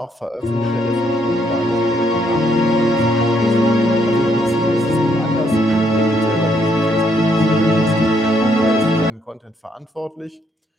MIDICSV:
0, 0, Header, 1, 5, 480
1, 0, Start_track
1, 0, Tempo, 852273
1, 241, Time_signature, 3, 2, 24, 8
1, 2160, Tempo, 829876
1, 5205, End_track
2, 0, Start_track
2, 0, Title_t, "Violin section"
2, 0, Program_c, 0, 48
2, 238, Note_on_c, 0, 70, 36
2, 241, Note_on_c, 0, 73, 36
2, 3100, Note_off_c, 0, 70, 0
2, 3101, Note_off_c, 0, 73, 0
2, 3122, Note_on_c, 0, 73, 38
2, 3124, Note_on_c, 0, 76, 40
2, 5205, Note_off_c, 0, 73, 0
2, 5205, Note_off_c, 0, 76, 0
2, 5205, End_track
3, 0, Start_track
3, 0, Title_t, "Viola section"
3, 0, Program_c, 1, 48
3, 240, Note_on_c, 1, 61, 36
3, 241, Note_on_c, 1, 65, 36
3, 3101, Note_off_c, 1, 61, 0
3, 3101, Note_off_c, 1, 65, 0
3, 3130, Note_on_c, 1, 61, 40
3, 3131, Note_on_c, 1, 69, 39
3, 5205, Note_off_c, 1, 61, 0
3, 5205, Note_off_c, 1, 69, 0
3, 5205, End_track
4, 0, Start_track
4, 0, Title_t, "Grand piano"
4, 0, Program_c, 2, 0
4, 241, Note_on_c, 2, 46, 35
4, 342, Control_c, 2, 64, 127
4, 360, Note_on_c, 2, 61, 25
4, 488, Note_on_c, 2, 60, 24
4, 553, Note_off_c, 2, 61, 0
4, 603, Note_on_c, 2, 61, 25
4, 605, Note_off_c, 2, 60, 0
4, 723, Note_on_c, 2, 53, 28
4, 795, Note_off_c, 2, 61, 0
4, 842, Note_on_c, 2, 61, 25
4, 915, Note_off_c, 2, 53, 0
4, 963, Note_on_c, 2, 58, 24
4, 1034, Note_off_c, 2, 61, 0
4, 1077, Note_on_c, 2, 61, 28
4, 1155, Note_off_c, 2, 58, 0
4, 1197, Note_on_c, 2, 53, 27
4, 1271, Note_off_c, 2, 61, 0
4, 1317, Note_on_c, 2, 51, 25
4, 1392, Note_off_c, 2, 53, 0
4, 1439, Note_on_c, 2, 53, 27
4, 1440, Note_off_c, 2, 51, 0
4, 1561, Note_on_c, 2, 61, 30
4, 1633, Note_off_c, 2, 53, 0
4, 1660, Note_off_c, 2, 46, 0
4, 1682, Note_on_c, 2, 46, 35
4, 1691, Control_c, 2, 64, 0
4, 1753, Note_off_c, 2, 61, 0
4, 1770, Control_c, 2, 64, 127
4, 1803, Note_on_c, 2, 58, 29
4, 1917, Note_on_c, 2, 56, 25
4, 1994, Note_off_c, 2, 58, 0
4, 2038, Note_on_c, 2, 61, 27
4, 2039, Note_off_c, 2, 56, 0
4, 2157, Note_on_c, 2, 53, 26
4, 2232, Note_off_c, 2, 61, 0
4, 2286, Note_on_c, 2, 61, 27
4, 2354, Note_off_c, 2, 53, 0
4, 2404, Note_on_c, 2, 58, 27
4, 2478, Note_off_c, 2, 61, 0
4, 2525, Note_on_c, 2, 61, 29
4, 2597, Note_off_c, 2, 58, 0
4, 2644, Note_on_c, 2, 53, 28
4, 2717, Note_off_c, 2, 61, 0
4, 2766, Note_on_c, 2, 51, 27
4, 2836, Note_off_c, 2, 53, 0
4, 2883, Note_on_c, 2, 53, 28
4, 2885, Note_off_c, 2, 51, 0
4, 3006, Note_on_c, 2, 61, 29
4, 3076, Note_off_c, 2, 53, 0
4, 3101, Note_off_c, 2, 46, 0
4, 3125, Note_off_c, 2, 61, 0
4, 3128, Note_on_c, 2, 45, 36
4, 3134, Control_c, 2, 64, 0
4, 3218, Control_c, 2, 64, 127
4, 3250, Note_on_c, 2, 64, 29
4, 3372, Note_on_c, 2, 63, 27
4, 3442, Note_off_c, 2, 64, 0
4, 3490, Note_off_c, 2, 63, 0
4, 3493, Note_on_c, 2, 64, 29
4, 3609, Note_on_c, 2, 52, 29
4, 3682, Note_off_c, 2, 64, 0
4, 3728, Note_on_c, 2, 64, 30
4, 3800, Note_off_c, 2, 52, 0
4, 3850, Note_on_c, 2, 61, 29
4, 3919, Note_off_c, 2, 64, 0
4, 3972, Note_on_c, 2, 64, 31
4, 4041, Note_off_c, 2, 61, 0
4, 4092, Note_on_c, 2, 52, 31
4, 4162, Note_off_c, 2, 64, 0
4, 4212, Note_on_c, 2, 51, 28
4, 4282, Note_off_c, 2, 52, 0
4, 4330, Note_off_c, 2, 51, 0
4, 4333, Note_on_c, 2, 52, 32
4, 4456, Note_on_c, 2, 64, 33
4, 4521, Note_off_c, 2, 52, 0
4, 4545, Note_off_c, 2, 45, 0
4, 4570, Note_on_c, 2, 45, 39
4, 4578, Control_c, 2, 64, 0
4, 4642, Note_off_c, 2, 64, 0
4, 4686, Control_c, 2, 64, 127
4, 4688, Note_on_c, 2, 61, 32
4, 4807, Note_on_c, 2, 59, 31
4, 4876, Note_off_c, 2, 61, 0
4, 4920, Note_on_c, 2, 64, 33
4, 4924, Note_off_c, 2, 59, 0
4, 5042, Note_on_c, 2, 52, 34
4, 5112, Note_off_c, 2, 64, 0
4, 5159, Note_on_c, 2, 64, 34
4, 5205, Note_off_c, 2, 45, 0
4, 5205, Note_off_c, 2, 52, 0
4, 5205, Note_off_c, 2, 64, 0
4, 5205, End_track
5, 0, Start_track
5, 0, Title_t, "Cello section"
5, 0, Program_c, 3, 48
5, 244, Note_on_c, 3, 46, 38
5, 3103, Note_off_c, 3, 46, 0
5, 3124, Note_on_c, 3, 45, 42
5, 5205, Note_off_c, 3, 45, 0
5, 5205, End_track
0, 0, End_of_file